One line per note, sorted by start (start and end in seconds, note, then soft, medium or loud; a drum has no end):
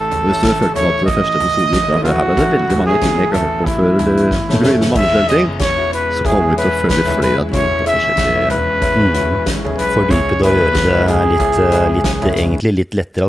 0.00 0.26 A1 loud
0.00 0.72 A2 medium
0.00 4.91 C#3 medium
0.00 4.91 E3 medium
0.00 0.16 A3 medium
0.00 2.35 A3 medium
0.00 0.16 C#4 medium
0.00 0.16 E4 medium
0.00 4.91 E4 medium
0.00 0.16 A4 medium
0.00 0.74 A4 medium
0.11 closed hi-hat medium
0.11 floor tom medium
0.29 0.43 A1 medium
0.29 0.65 A3 medium
0.29 0.65 C#4 medium
0.29 0.65 E4 medium
0.29 0.65 A4 medium
0.43 1.04 A1 medium
0.43 kick loud
0.43 snare loud
0.43 closed hi-hat medium
0.62 closed hi-hat soft
0.75 1.61 A3 medium
0.75 1.62 C#4 medium
0.75 1.62 E4 medium
0.75 1.62 A4 medium
0.75 1.05 C#5 loud
0.75 closed hi-hat medium
0.75 floor tom medium
1.05 2.33 A1 loud
1.05 2.00 D#5 loud
1.05 kick loud
1.05 closed hi-hat medium
1.40 closed hi-hat medium
1.40 floor tom medium
1.58 closed hi-hat soft
1.73 kick loud
1.73 snare loud
1.73 closed hi-hat medium
1.89 2.01 A3 medium
1.89 2.01 C#4 medium
1.89 2.01 E4 medium
1.89 2.01 A4 medium
2.03 2.29 A3 medium
2.03 2.29 C#4 medium
2.03 2.30 E4 medium
2.03 2.83 F#4 loud
2.03 2.30 B4 medium
2.03 closed hi-hat medium
2.03 floor tom medium
2.36 2.84 A1 loud
2.36 3.29 A2 medium
2.36 2.73 A3 medium
2.36 4.92 B3 medium
2.36 2.73 C#4 medium
2.36 2.73 E4 medium
2.36 2.73 A4 medium
2.36 kick loud
2.36 closed hi-hat medium
2.70 closed hi-hat medium
2.70 floor tom medium
2.85 3.01 A1 medium
2.85 3.23 A3 medium
2.85 3.23 C#4 medium
2.85 3.23 E4 medium
2.85 3.33 G#4 medium
2.85 3.23 C#5 medium
3.01 3.62 A1 medium
3.01 kick medium
3.01 snare medium
3.01 closed hi-hat medium
3.31 4.19 A3 medium
3.31 4.19 C#4 medium
3.31 4.19 E4 medium
3.31 4.19 F#4 medium
3.31 3.66 A4 medium
3.31 closed hi-hat medium
3.31 floor tom medium
3.65 4.59 A1 loud
3.65 4.62 E4 medium
3.65 kick loud
3.65 closed hi-hat medium
3.99 closed hi-hat medium
3.99 floor tom medium
4.17 closed hi-hat soft
4.31 kick loud
4.31 snare medium
4.49 4.59 A3 medium
4.49 4.59 C#4 medium
4.49 4.59 E4 medium
4.49 4.60 A4 medium
4.49 snare medium
4.62 4.93 F#1 medium
4.62 4.87 A3 medium
4.62 4.88 C#4 medium
4.62 4.88 E4 medium
4.62 4.88 A4 medium
4.62 snare medium
4.81 snare medium
4.95 5.42 E1 medium
4.95 12.60 C#3 medium
4.95 5.88 E3 medium
4.95 12.60 G#3 medium
4.95 5.20 B3 medium
4.95 7.51 B3 medium
4.95 5.20 C#4 medium
4.95 5.20 E4 medium
4.95 10.07 E4 medium
4.95 5.20 G#4 medium
4.95 5.26 E5 loud
4.95 kick loud
4.95 crash medium
5.27 5.64 B3 medium
5.27 5.64 C#4 medium
5.27 5.64 E4 medium
5.27 5.64 G#4 medium
5.27 5.43 D#5 medium
5.27 closed hi-hat medium
5.46 5.60 F#1 medium
5.59 6.20 E1 medium
5.59 5.91 C#5 loud
5.59 kick loud
5.59 snare loud
5.59 closed hi-hat medium
5.77 6.13 B3 medium
5.77 6.13 C#4 medium
5.77 6.13 E4 medium
5.77 6.13 F#4 medium
5.93 6.27 B4 medium
5.93 closed hi-hat medium
6.24 7.50 E1 loud
6.24 6.49 B3 medium
6.24 6.49 C#4 medium
6.24 6.49 E4 medium
6.24 6.50 G#4 medium
6.24 6.57 G#4 medium
6.24 kick loud
6.24 closed hi-hat medium
6.56 6.93 B3 medium
6.56 6.93 C#4 medium
6.56 6.93 E4 medium
6.56 6.93 G#4 medium
6.56 6.87 B4 medium
6.56 closed hi-hat medium
6.89 7.19 B4 medium
6.89 kick loud
6.89 snare loud
6.89 closed hi-hat medium
7.05 7.42 B3 medium
7.05 7.42 C#4 medium
7.05 7.42 E4 medium
7.05 7.42 G#4 medium
7.05 floor tom medium
7.22 7.36 B4 medium
7.22 closed hi-hat medium
7.52 8.00 E1 loud
7.52 8.46 E3 medium
7.52 7.78 B3 medium
7.52 7.78 C#4 medium
7.52 10.10 C#4 medium
7.52 7.78 E4 medium
7.52 7.78 F#4 medium
7.52 7.84 C#5 loud
7.52 kick loud
7.52 closed hi-hat medium
7.85 8.22 B3 medium
7.85 8.22 C#4 medium
7.85 8.22 E4 medium
7.85 8.22 G#4 medium
7.85 8.47 E5 loud
7.85 closed hi-hat medium
8.02 8.16 G#1 medium
8.17 8.78 E1 medium
8.17 kick loud
8.17 snare loud
8.17 closed hi-hat medium
8.34 8.71 B3 medium
8.34 8.71 C#4 medium
8.34 8.71 E4 medium
8.34 8.71 F#4 medium
8.50 9.49 B4 medium
8.50 closed hi-hat medium
8.50 floor tom medium
8.81 9.42 E1 loud
8.81 9.06 B3 medium
8.81 9.07 C#4 medium
8.81 9.07 E4 medium
8.81 9.07 B4 medium
8.81 kick loud
8.81 closed hi-hat medium
9.13 9.50 B3 medium
9.13 9.51 C#4 medium
9.13 9.51 E4 medium
9.13 9.51 F#4 medium
9.13 closed hi-hat medium
9.46 9.77 G#1 loud
9.46 kick medium
9.46 snare loud
9.46 closed hi-hat loud
9.64 10.00 B3 medium
9.64 10.00 C#4 medium
9.64 10.00 E4 medium
9.64 10.00 G#4 medium
9.64 floor tom medium
9.78 10.09 B1 medium
9.78 10.12 B4 medium
9.78 closed hi-hat medium
10.10 10.58 C#2 loud
10.10 11.03 C#3 medium
10.10 10.35 B3 medium
10.10 12.60 B3 medium
10.10 10.36 C#4 medium
10.10 10.36 E4 medium
10.10 12.60 E4 medium
10.10 10.36 G#4 medium
10.10 10.43 C#5 medium
10.10 kick loud
10.10 closed hi-hat medium
10.42 10.79 B3 medium
10.42 10.79 C#4 medium
10.42 10.79 E4 medium
10.42 10.79 G#4 medium
10.42 11.04 B4 medium
10.42 closed hi-hat medium
10.60 10.75 D#2 medium
10.74 11.36 C#2 loud
10.74 kick loud
10.74 snare loud
10.74 closed hi-hat medium
10.92 11.29 B3 medium
10.92 11.29 C#4 medium
10.92 11.29 E4 medium
10.92 11.29 F#4 medium
11.07 12.33 G#4 medium
11.07 closed hi-hat medium
11.07 floor tom medium
11.39 12.60 C#2 loud
11.39 11.65 B3 medium
11.39 11.65 C#4 medium
11.39 11.65 E4 medium
11.39 11.65 G#4 medium
11.39 kick loud
11.39 closed hi-hat medium
11.71 12.08 B3 medium
11.71 12.08 C#4 medium
11.71 12.08 E4 medium
11.71 12.08 G#4 medium
11.71 closed hi-hat medium
12.04 kick loud
12.04 snare loud
12.04 closed hi-hat medium
12.21 12.58 B3 medium
12.21 12.58 C#4 medium
12.21 12.58 E4 medium
12.21 12.58 G#4 loud
12.21 floor tom medium
12.37 closed hi-hat medium